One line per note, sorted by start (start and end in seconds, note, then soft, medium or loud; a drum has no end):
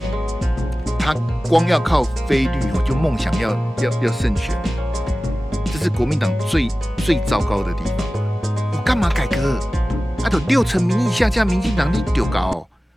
0.00 0.37 G#1 medium
0.00 0.46 F#3 medium
0.00 0.11 G#3 medium
0.00 1.35 B3 loud
0.00 0.74 D#4 medium
0.13 0.46 G#3 loud
0.28 shaker medium
0.41 0.81 A#1 loud
0.41 1.56 F3 medium
0.41 kick loud
0.41 shaker medium
0.57 low conga medium
0.57 shaker soft
0.86 1.09 A#1 loud
0.86 1.73 G#3 medium
0.86 shaker medium
1.00 snare medium
1.00 shaker medium
1.15 1.38 A#2 medium
1.15 shaker soft
1.29 2.16 A#3 medium
1.29 kick medium
1.44 1.82 A#2 medium
1.44 shaker medium
1.58 2.44 F3 medium
1.58 shaker medium
1.74 2.73 G#3 medium
1.74 shaker soft
1.87 2.27 A#1 medium
1.87 kick loud
2.04 shaker medium
2.16 2.90 A#3 medium
2.16 shaker medium
2.32 2.70 A#1 medium
2.32 snare medium
2.32 shaker soft
2.45 3.18 F3 loud
2.61 low conga medium
2.61 shaker medium
2.74 3.14 A#1 loud
2.74 3.31 G#3 loud
2.74 kick loud
2.74 shaker soft
2.90 3.48 A#3 medium
2.90 low conga medium
2.90 shaker soft
3.19 3.42 A#1 loud
3.19 4.47 F3 medium
3.19 shaker medium
3.32 3.89 G#3 medium
3.32 snare medium
3.32 shaker medium
3.48 3.71 A#2 medium
3.48 4.06 A#3 medium
3.48 shaker soft
3.77 4.16 A#2 medium
3.77 4.77 C#4 medium
3.77 shaker medium
3.91 4.92 G#3 medium
3.91 shaker medium
4.07 4.19 A#3 medium
4.07 shaker soft
4.20 4.60 A#1 medium
4.20 4.35 A#3 medium
4.20 kick loud
4.35 4.63 A#3 medium
4.35 kick loud
4.35 shaker medium
4.48 5.12 F3 medium
4.48 shaker medium
4.64 5.03 A#1 medium
4.64 6.00 A#3 medium
4.64 snare medium
4.64 shaker soft
4.77 6.51 C#4 medium
4.93 5.12 G#3 medium
4.93 shaker medium
5.06 5.47 G#1 medium
5.06 6.22 F#3 medium
5.06 kick loud
5.06 shaker soft
5.24 low conga medium
5.24 shaker soft
5.52 5.75 G#1 loud
5.52 6.38 G#3 medium
5.52 shaker medium
5.66 snare medium
5.66 shaker medium
5.81 6.04 G#2 loud
5.81 shaker soft
5.94 6.80 B3 medium
5.94 kick medium
6.10 6.48 G#2 medium
6.10 shaker medium
6.23 7.09 F#3 medium
6.23 shaker medium
6.39 7.38 G#3 medium
6.39 shaker soft
6.53 6.93 G#1 medium
6.53 kick loud
6.69 shaker medium
6.81 7.55 B3 medium
6.81 shaker medium
6.98 7.36 G#1 medium
6.98 snare medium
6.98 shaker soft
7.10 7.84 F#3 medium
7.27 low conga medium
7.27 shaker medium
7.39 7.80 G#1 loud
7.39 7.97 G#3 loud
7.39 kick loud
7.39 shaker soft
7.55 8.14 B3 medium
7.55 shaker soft
7.85 8.08 G#1 loud
7.85 8.84 F#3 medium
7.85 shaker medium
7.98 8.55 G#3 medium
7.98 snare medium
7.98 shaker medium
8.14 8.37 G#2 medium
8.14 8.72 B3 medium
8.14 shaker soft
8.43 8.81 G#2 medium
8.43 10.05 D#4 medium
8.43 shaker medium
8.56 9.00 G#3 medium
8.56 shaker medium
8.72 9.14 B3 medium
8.72 shaker soft
8.85 9.26 G#1 loud
8.85 9.29 F#3 medium
8.85 kick loud
9.02 9.43 G#3 medium
9.02 kick loud
9.02 shaker medium
9.15 10.67 B3 loud
9.15 shaker medium
9.31 9.69 G#1 medium
9.31 9.78 F#3 loud
9.31 snare medium
9.31 shaker soft
9.44 9.78 G#3 medium
9.61 shaker medium
9.73 10.13 A#1 loud
9.73 10.89 F3 loud
9.73 kick loud
9.73 shaker soft
9.90 low conga medium
9.90 shaker soft
10.18 10.41 A#1 loud
10.18 11.04 G#3 medium
10.18 shaker medium
10.32 snare medium
10.32 shaker medium
10.48 10.70 A#2 loud
10.48 shaker soft
10.61 11.47 A#3 medium
10.61 kick medium
10.77 11.14 A#2 loud
10.77 shaker medium
10.90 11.76 F3 loud
10.90 shaker medium
11.05 12.05 G#3 medium
11.05 shaker soft
11.19 11.59 A#1 loud
11.19 kick loud
11.36 shaker medium
11.48 12.22 A#3 medium
11.48 shaker medium
11.64 12.02 A#1 medium
11.64 snare medium
11.64 shaker soft
11.77 12.50 F3 medium
11.94 low conga medium
11.94 shaker medium
12.07 12.46 A#1 loud
12.07 12.53 G#3 medium
12.07 kick loud
12.07 shaker soft
12.23 12.53 A#3 medium
12.23 low conga medium
12.23 shaker soft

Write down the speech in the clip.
他光要靠非绿哦，就梦想要要要胜选，这是国民党最最糟糕的地方啊！我干嘛改革？啊，都六成民意下降，民进党你丢高哦。